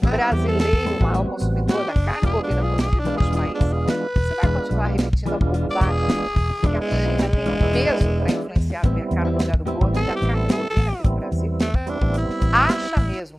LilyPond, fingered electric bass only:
\new Staff \with { instrumentName = "Fingered electric bass" } { \clef bass \time 4/4 \key e \minor \tempo 4 = 109 a,,16 r16 e,4~ e,16 a,,8 r16 a,,8 r8 fis,,16 r16 | e,,16 r16 b,,4~ b,,16 e,,8 r16 e,,8 r8 e,,16 r16 | e,,16 r16 b,,4~ b,,16 e,,8 r16 e,,8 r8 e,,16 r16 | e,,16 r16 b,,4~ b,,16 e,,8 r16 e,,8 r8 e,16 r16 |
a,,16 r16 e,4~ e,16 a,,8 r16 a,,8 r8 a,,16 r16 | a,,16 r16 e,4~ e,16 a,,8 r16 a,,8 r8 a,,16 r16 | }